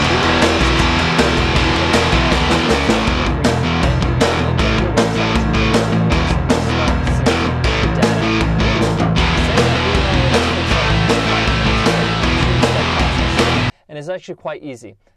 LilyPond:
<<
  \new Staff \with { instrumentName = "Distorted electric guitar" } { \clef bass \time 4/4 \key a \lydian \tempo 4 = 157 <e, b, e>8 <e, b, e>8 <e, b, e>8 <e, b, e>8 <e, b, e>8 <e, b, e>8 <e, b, e>8 <e, b, e>8 | <e, b, e>8 <e, b, e>8 <e, b, e>8 <e, b, e>8 <e, b, e>8 <e, b, e>8 <cis gis cis'>8 <a, e a>8 | <e, b, e>8 <e, b,>8 <e, b,>8 <e, b, e>8 <e, b,>8 <e, b,>8 <e, b, e>8 <e, b,>8 | <a, e a>8 <a, e>8 <a, e>8 <a, e a>8 <a, e>8 <a, e a>8 <a, e>8 <a, e>8 |
<e, b, e>8 <e, b,>8 <e, b,>8 <e, b, e>8 <e, b,>8 <e, b,>8 <e, b, e>8 <e, b,>8 | <a, e a>8 <a, e>8 <a, e>8 <a, e a>8 <a, e>8 <a, e a>8 <a, e>8 <a, e>8 | <e, b, e>8 <e, b,>8 <e, b,>8 <e, b, e>8 <e, b,>8 <e, b,>8 <e, b, e>8 <e, b,>8 | <a, e a>8 <a, e>8 <a, e>8 <a, e a>8 <a, e>8 <a, e a>8 <a, e>8 <a, e>8 |
<e, b, e>8 <e, b,>8 <e, b,>8 <e, b, e>8 <e, b,>8 <e, b,>8 <e, b, e>8 <e, b,>8 | }
  \new Staff \with { instrumentName = "Distorted electric guitar" } { \clef bass \time 4/4 \key a \lydian <e, b, e>4. <e, b, e>2~ <e, b, e>8 | <e, b, e>4. <e, b, e>4. r4 | r1 | r1 |
r1 | r1 | <e, b, e>8 <e, b, e>8 <e, b, e>8 <e, b, e>8 <e, b, e>8 <e, b, e>8 <e, b, e>8 <e, b, e>8 | <a, e a>8 <a, e a>8 <a, e a>8 <a, e a>8 <a, e a>8 <a, e a>8 <a, e a>8 <a, e a>8 |
<e, b, e>8 <e, b, e>8 <e, b, e>8 <e, b, e>8 <e, b, e>8 <e, b, e>8 <e, b, e>8 <e, b, e>8 | }
  \new Staff \with { instrumentName = "Overdriven electric guitar" } { \clef bass \time 4/4 \key a \lydian <e, b, e>8 <e, b, e>8 <e, b, e>8 <e, b, e>8 <e, b, e>8 <e, b, e>8 <e, b, e>8 <e, b, e>8 | <e, b, e>8 <e, b, e>8 <e, b, e>8 <e, b, e>8 <e, b, e>8 <e, b, e>8 <cis gis cis'>8 <a, e a>8 | <e, b, e>8 <e, b,>8 <e, b,>8 <e, b, e>8 <e, b,>8 <e, b,>8 <e, b, e>8 <e, b,>8 | <a, e a>8 <a, e>8 <a, e>8 <a, e a>8 <a, e>8 <a, e a>8 <a, e>8 <a, e>8 |
<e, b, e>8 <e, b,>8 <e, b,>8 <e, b, e>8 <e, b,>8 <e, b,>8 <e, b, e>8 <e, b,>8 | <a, e a>8 <a, e>8 <a, e>8 <a, e a>8 <a, e>8 <a, e a>8 <a, e>8 <a, e>8 | <e, b, e>8 <e, b,>8 <e, b,>8 <e, b, e>8 <e, b,>8 <e, b,>8 <e, b, e>8 <e, b,>8 | <a, e a>8 <a, e>8 <a, e>8 <a, e a>8 <a, e>8 <a, e a>8 <a, e>8 <a, e>8 |
<e, b, e>8 <e, b,>8 <e, b,>8 <e, b, e>8 <e, b,>8 <e, b,>8 <e, b, e>8 <e, b,>8 | }
  \new Staff \with { instrumentName = "Picked electric bass" } { \clef bass \time 4/4 \key a \lydian e,,8 e,,8 e,,8 b,,8 e,,4 cis,8 e,,8 | e,,8 e,,8 e,,8 b,,8 dis,4 cis,8 a,,8 | e,,8 e,,8 e,,8 e,,8 e,,4 e,,8 e,,8 | a,,8 a,,8 a,,8 a,,8 a,,4 a,,8 a,,8 |
e,,8 e,,8 e,,8 e,,8 e,,4 e,,8 e,,8 | a,,8 a,,8 a,,8 a,,8 a,,4 a,,8 a,,8 | e,,8 e,,8 e,,8 e,,8 e,,4 e,,8 e,,8 | a,,8 a,,8 a,,8 a,,8 a,,4 a,,8 a,,8 |
e,,8 e,,8 e,,8 e,,8 e,,4 e,,8 gis,,8 | }
  \new DrumStaff \with { instrumentName = "Drums" } \drummode { \time 4/4 cymc8 cymc8 <cymc sn>8 <cymc bd>8 <cymc bd>8 cymc8 <cymc sn>8 <cymc bd>8 | <cymc bd>8 cymc8 <cymc sn>8 <cymc bd>8 <bd sn>8 sn8 sn8 sn8 | <cymc bd>8 bd8 <cymc sn>4 <cymc bd>8 bd8 <cymc sn>4 | <cymc bd>8 bd8 <cymc sn>4 <cymc bd>8 bd8 <cymc sn>4 |
<cymc bd>8 bd8 <cymc sn>4 <cymc bd>8 bd8 <cymc sn>4 | <cymc bd>8 bd8 <cymc sn>4 <cymc bd>8 bd8 sn8 tomfh8 | <cymc bd>8 bd8 <cymc sn>4 <cymc bd>8 bd8 <cymc sn>4 | <cymc bd>8 bd8 <cymc sn>4 <cymc bd>8 bd8 <cymc sn>4 |
<cymc bd>8 bd8 <cymc sn>4 <cymc bd>8 bd8 <cymc sn>4 | }
>>